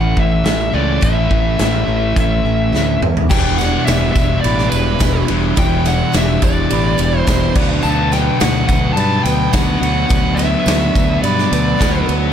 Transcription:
Already playing: A1 A2 E3 A3 C#4 E4 F#5
0.15 A1 A3 C#4 E4, kick
0.19 E5
0.44 A1 E3 A3 C#4 E4 E5, snare, closed hi-hat
0.73 C#2 A2 E3 A3 C#4 E4 D5
0.77 E4
1.01 A1 A2 E3 A3 C#4 E4 E5, kick, closed hi-hat
1.30 A1 A3 C#4 E4, kick
1.58 A1 E3 A3 C#4 E4 E5, snare, closed hi-hat
1.88 A1 A3 C#4 E4
2.16 A1 A2 E3 A3 C#4 E4 E5, kick, closed hi-hat
2.45 A1 A3 C#4 E4
2.72 D2 E3 A3 C#4 E4, snare
3.01 E2 A3 C#4 E4, mid tom
3.17 floor tom
3.29 E1 E2 B2 E3 G3 D4 E4 G4 D5 G5, kick, crash, tambourine
3.58 D4 E4 G4 B4 F#5, snare, ride, tambourine
3.62 E3 G3
3.85 E1 E2 B2 E3 G3 E4 G4 D5 E5, snare, ride, tambourine
3.89 D4 E4
4.12 E1 D4 E5, kick, snare, ride, tambourine
4.16 E3 G3 E4
4.41 E3 D5, ride, tambourine
4.45 A1 G3 D4 E4 G4 B4 D5
4.58 snare
4.70 E1 E4 B4, ride, tambourine
4.74 E3 G3 D4
4.99 E1 E2 B2 E3 G3 D4 E4 G4 D5, kick, snare, ride, tambourine
5.28 E1 E2 B2 E3 G3 D4 E4, ride
5.56 E1 E2 B2 E3 G3 D4 E4 G4 D5 G5, kick, ride, tambourine
5.85 E3 G3 D4 E4 G4 A4 F#5, snare, ride, tambourine
6.12 E1 E2 B2 E3 G3 D4 E4 G4 D5, snare, ride, tambourine
6.16 E5
6.42 E1 E3 G3 D4 E4 D5, kick, ride, tambourine
6.70 A1 E3 G3 D4 E4 G4 B4 D5, ride, tambourine
6.98 E1 E3 G3 D4 E4, ride, tambourine
7.19 C5
7.26 E1 E2 B2 E3 G3 D4 E4 G4 D5, kick, snare, ride, tambourine
7.53 D2 B2 D3 F#3 B3 D4 F#4 B4 D5, kick, crash
7.58 B3
7.83 D2 D3 B3 D4 F#4 A5, tambourine
8.12 B3 D4 F#4 B4 D5 G5, snare, ride, tambourine
8.40 D2 D3 F#3 B3 D4 F#4 B4 E5 F#5, snare, ride, tambourine
8.67 D2 B3 D4 F#4 F#5, kick, snare, ride, tambourine
8.93 G2 F#4 B4 D5 A5
8.97 D3 B3 D4 B4, ride, tambourine
9.23 D2 D4 F#4 G5, ride, tambourine
9.28 B3
9.53 D2 B2 D3 F#3 B3 D4 F#4 B4 D5 F#5, kick, snare, ride, tambourine
9.80 D2 B2 F#3 B3 F#5, ride
9.84 B3 D4 F#4
10.07 D2 F#4 B4 D5 F#5, kick, ride, tambourine
10.11 D3 B3 D4 F#4
10.35 F#4 B4 D5 E5, tambourine
10.39 B3 D4 F#4, snare, ride
10.65 D2 D3 F#3 B3 D4 F#4 B4 D5, snare, ride, tambourine
10.95 D2 B3 D4 F#4, kick, ride, tambourine
11.23 G2 D3 B3 D4 F#4 B4 D5, ride
11.38 snare
11.50 D2 B3 D4 F#4, ride, tambourine
11.78 D2 B2 D3 F#3 B3 D4 F#4 B4 D5, kick, ride, tambourine
11.82 snare
12.06 D2 F#3 B3 D4 F#4, ride, tambourine

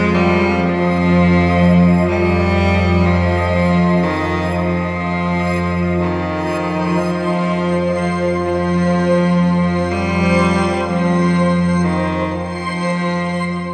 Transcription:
Already playing: F2 F3 G#3 D#5
0.14 G3
0.63 F3
2.09 G3
3.06 F3
4.03 D#3
4.53 F3
6.00 D#3 C5
6.98 F3
7.95 F3
8.46 F3
9.91 G3
10.88 F3
11.85 D#3
12.36 F3

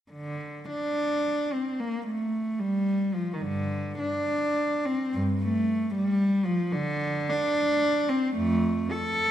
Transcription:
0.11 D3
0.69 D4
1.53 C4
1.80 A#3
2.07 A3
2.60 G3
3.14 F3
3.33 D#3
3.41 G2 D3
3.99 D4
4.86 C4
5.14 G2
5.42 A3
5.95 G3
6.45 F3
6.72 D3
7.30 D4
8.09 C4
8.36 F2 A3
8.91 A4

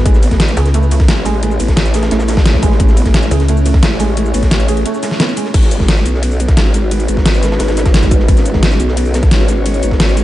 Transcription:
Already playing: B4
0.05 A1 G#3 A3 C#4 E4, kick, closed hi-hat, ride
0.14 snare, shaker
0.23 B3, closed hi-hat, ride, shaker
0.31 kick, snare, closed hi-hat
0.40 snare, closed hi-hat, ride
0.48 snare, closed hi-hat, shaker
0.57 C#2 G#4, closed hi-hat, ride, shaker
0.66 snare, closed hi-hat
0.74 A3, closed hi-hat, ride
0.83 shaker
0.91 A3, closed hi-hat, ride, shaker
1.00 kick, snare
1.08 A1 G#3, snare, closed hi-hat, ride
1.18 ride
1.25 G#3, snare, closed hi-hat, ride, shaker
1.43 G#3, closed hi-hat, ride
1.51 shaker
1.60 A1 B3, closed hi-hat, ride, shaker
1.68 kick, snare, closed hi-hat
1.77 snare, closed hi-hat, ride
1.86 closed hi-hat, shaker
1.94 G#4, snare, closed hi-hat, ride, shaker
2.02 snare, closed hi-hat, ride
2.11 A1 A3, snare, closed hi-hat, ride
2.19 snare, ride, shaker
2.28 A3, snare, closed hi-hat, ride, shaker
2.37 kick, snare, ride
2.46 G#3, snare, closed hi-hat, ride
2.54 kick, snare
2.62 G#3, kick, closed hi-hat, ride, shaker
2.71 snare
2.79 A1 G#3 C#5, kick, closed hi-hat, ride
2.88 snare, shaker
2.97 B3, closed hi-hat, ride, shaker
3.05 kick, snare, closed hi-hat
3.14 snare, closed hi-hat, ride
3.23 snare, closed hi-hat, shaker
3.31 C#2 G#4, closed hi-hat, ride, shaker
3.40 snare, closed hi-hat
3.48 A3, closed hi-hat, ride
3.57 shaker
3.66 A3, closed hi-hat, ride, shaker
3.74 kick, snare
3.83 A1 G#3, snare, closed hi-hat, ride
3.90 ride
4.00 G#3, snare, closed hi-hat, ride, shaker
4.17 G#3, closed hi-hat, ride
4.26 shaker
4.34 A1 B3, closed hi-hat, ride, shaker
4.43 kick, snare, closed hi-hat
4.51 snare, closed hi-hat, ride
4.60 closed hi-hat, shaker
4.68 G#4, closed hi-hat, ride, shaker
4.77 closed hi-hat
4.85 A3, closed hi-hat, ride
4.94 shaker
5.03 G#3, snare, closed hi-hat, ride, shaker
5.11 snare
5.20 B3, snare, closed hi-hat, ride
5.28 snare, shaker
5.36 G#3, closed hi-hat, ride, shaker
5.45 snare
5.54 G#1 G#3 B3 C#4 D#4 B4, kick, closed hi-hat, crash, ride
5.63 snare, closed hi-hat, shaker
5.71 F#4, closed hi-hat, ride, shaker
5.80 kick, snare
5.88 snare, closed hi-hat, ride
5.97 snare, shaker
6.06 B1, closed hi-hat, ride, shaker
6.14 snare
6.22 closed hi-hat, ride
6.30 B4, shaker
6.40 closed hi-hat, ride, shaker
6.48 kick, snare, closed hi-hat
6.57 G#1, snare, closed hi-hat, ride
6.66 ride
6.74 snare, closed hi-hat, ride, shaker
6.91 closed hi-hat, ride
7.00 closed hi-hat, shaker
7.08 G#1, closed hi-hat, ride, shaker
7.17 kick, snare
7.26 snare, closed hi-hat, ride
7.34 shaker
7.43 snare, closed hi-hat, ride, shaker
7.52 snare, ride
7.59 G#1, snare, closed hi-hat, ride
7.68 snare, ride, shaker
7.77 snare, closed hi-hat, ride, shaker
7.86 kick, snare, closed hi-hat, ride
7.94 snare, closed hi-hat, ride
8.03 kick, snare, closed hi-hat, shaker
8.11 kick, closed hi-hat, ride, shaker
8.20 snare
8.28 G#1, kick, closed hi-hat, ride
8.37 snare, closed hi-hat, shaker
8.45 closed hi-hat, ride, shaker
8.54 kick, snare
8.62 snare, closed hi-hat, ride
8.71 snare, shaker
8.80 B1, closed hi-hat, ride, shaker
8.88 C#5, snare
8.97 closed hi-hat, ride
9.06 shaker
9.14 snare, closed hi-hat, ride, shaker
9.23 kick, snare, closed hi-hat
9.31 G#1, snare, closed hi-hat, ride
9.40 snare
9.48 snare, closed hi-hat, ride, shaker
9.66 closed hi-hat, ride
9.74 closed hi-hat, shaker
9.83 G#1, closed hi-hat, ride, shaker
9.91 kick, snare
10.00 snare, closed hi-hat, ride
10.09 shaker
10.17 snare, closed hi-hat, ride, shaker

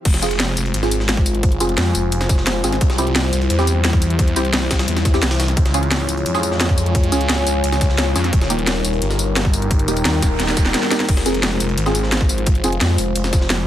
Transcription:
0.05 F1 G#3 F4 C5, kick, closed hi-hat, crash
0.14 snare, closed hi-hat
0.22 C4 F4 G#4, closed hi-hat, tambourine
0.31 closed hi-hat
0.40 snare, closed hi-hat
0.57 F1, closed hi-hat, tambourine
0.66 closed hi-hat
0.74 G#1, closed hi-hat
0.83 C4 F4 G#4, snare, tambourine
0.91 closed hi-hat, tambourine
1.00 G#5, snare
1.09 snare, closed hi-hat
1.17 kick, closed hi-hat
1.26 closed hi-hat, tambourine
1.35 closed hi-hat
1.43 kick, closed hi-hat
1.52 closed hi-hat
1.60 F1 C4 F4 G#4, closed hi-hat, tambourine
1.69 closed hi-hat
1.78 F2, snare, closed hi-hat
1.95 F1, closed hi-hat, tambourine
2.12 F1, closed hi-hat
2.21 snare, tambourine
2.29 kick, snare, closed hi-hat, tambourine
2.38 snare
2.47 snare, closed hi-hat
2.64 G#1 C4 F4 G#4, snare, closed hi-hat, tambourine
2.73 snare, closed hi-hat
2.81 C2 G3 E4, kick, closed hi-hat
2.90 snare, closed hi-hat
2.98 C4 E4 G4, closed hi-hat, tambourine
3.07 closed hi-hat
3.16 snare, closed hi-hat
3.33 C2, closed hi-hat, tambourine
3.41 closed hi-hat
3.50 E2, closed hi-hat
3.59 C4 E4 G4, snare, tambourine
3.67 closed hi-hat, tambourine
3.84 G5, snare, closed hi-hat
3.93 kick, closed hi-hat
4.02 closed hi-hat, tambourine
4.10 closed hi-hat
4.19 kick, closed hi-hat
4.28 closed hi-hat
4.36 C2 C4 E4 G4, closed hi-hat, tambourine
4.45 closed hi-hat
4.53 C2, snare, closed hi-hat
4.71 C2, kick, snare, closed hi-hat, tambourine
4.79 snare, closed hi-hat
4.88 E2, closed hi-hat
4.97 snare, tambourine
5.05 kick, snare, closed hi-hat, tambourine
5.14 C4 E4 G4, snare, tambourine
5.22 C2, snare, closed hi-hat
5.31 snare, closed hi-hat
5.40 snare, closed hi-hat, tambourine
5.48 snare, closed hi-hat
5.57 C#2 G#3 F4 C#5, kick, closed hi-hat
5.66 snare, closed hi-hat
5.74 C#4 F4 G#4, closed hi-hat, tambourine
5.82 C#5 G#5, closed hi-hat
5.91 snare, closed hi-hat
6.09 C#2, closed hi-hat, tambourine
6.17 closed hi-hat
6.26 F2, closed hi-hat
6.35 C#4 F4 G#4, snare, tambourine
6.43 closed hi-hat, tambourine
6.52 snare
6.60 snare, closed hi-hat
6.69 kick, closed hi-hat
6.78 closed hi-hat, tambourine
6.86 closed hi-hat
6.95 kick, closed hi-hat
7.04 closed hi-hat
7.12 C#2 C#4 F4 G#4, closed hi-hat, tambourine
7.21 closed hi-hat
7.29 C#2, snare, closed hi-hat
7.47 C#2, closed hi-hat, tambourine
7.64 C#2, closed hi-hat
7.72 snare, tambourine
7.81 kick, snare, closed hi-hat, tambourine
7.90 snare
7.98 snare, closed hi-hat
8.16 F2 C#4 F4 G#4, snare, closed hi-hat, tambourine
8.24 snare, closed hi-hat
8.33 D#1 G3 D#4 A#4, kick, closed hi-hat
8.41 snare, closed hi-hat
8.50 A#3 D#4 G4, closed hi-hat, tambourine
8.59 closed hi-hat
8.67 snare, closed hi-hat
8.73 A#4
8.85 D#1, closed hi-hat, tambourine
8.92 G5, closed hi-hat
9.02 G1, closed hi-hat
9.10 snare, tambourine
9.19 closed hi-hat, tambourine
9.36 snare, closed hi-hat
9.45 kick, closed hi-hat
9.53 closed hi-hat, tambourine
9.62 closed hi-hat
9.71 kick, closed hi-hat, noise sweep
9.79 closed hi-hat
9.88 D#1 A#3 D#4 G4, closed hi-hat, tambourine
9.97 closed hi-hat, tambourine
10.05 D#2, snare, closed hi-hat
10.22 D#1, kick, snare, closed hi-hat, tambourine
10.40 D#1, snare, closed hi-hat
10.48 snare, tambourine
10.57 D#1, kick, snare, closed hi-hat, tambourine
10.65 snare
10.74 snare, closed hi-hat
10.83 snare
10.91 A#3 D#4 G4, snare, closed hi-hat, tambourine
11.00 snare, closed hi-hat
11.09 F1 G#3 F4 C5, kick, closed hi-hat, crash
11.17 snare, closed hi-hat
11.26 C4 F4 G#4, closed hi-hat, tambourine
11.34 closed hi-hat
11.40 G#5, snare, closed hi-hat
11.45 C5
11.60 F1, closed hi-hat, tambourine
11.69 closed hi-hat
11.78 G#1, closed hi-hat
11.86 C4 F4 G#4, snare, tambourine
11.95 closed hi-hat, tambourine
12.03 snare
12.12 snare, closed hi-hat
12.21 kick, closed hi-hat
12.29 closed hi-hat, tambourine
12.38 closed hi-hat
12.47 kick, closed hi-hat
12.55 closed hi-hat
12.64 F1 C4 F4 G#4, closed hi-hat, tambourine
12.72 closed hi-hat
12.81 F2, snare, closed hi-hat
12.98 F1, closed hi-hat, open hi-hat, tambourine
13.16 F1, closed hi-hat
13.24 snare, tambourine
13.33 kick, snare, closed hi-hat, tambourine
13.41 snare
13.50 snare, closed hi-hat

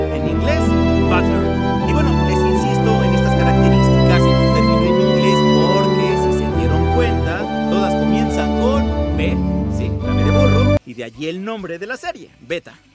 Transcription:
Already playing: D#2 A#3 G4 D#5
0.31 E1 E2 A3 E4 G4 B4 E5
0.70 G3
1.06 E4 A4
1.43 B4 G5
1.82 D2 F#3 E4 B4 A5
2.21 F#4
2.59 C2 E3 G4 C5 G5
2.97 G3
3.36 E4 E5
3.73 E4 B5
4.13 G3 C5 C6
4.51 A3
4.89 D2 B3 F#4 D5 B5
5.28 A3
5.68 G3 A4
6.11 F#3 A5
6.53 E1 E2 E3 G4 B4 G5
7.40 D2 A3 D4 A4 D5 G5
8.31 D2 F#5
8.75 E2
9.18 F#2
9.61 G2
10.02 G1 G2 B3 B4 D5 D6
10.25 D4 D5
10.46 B3 B4
10.67 D4 D5

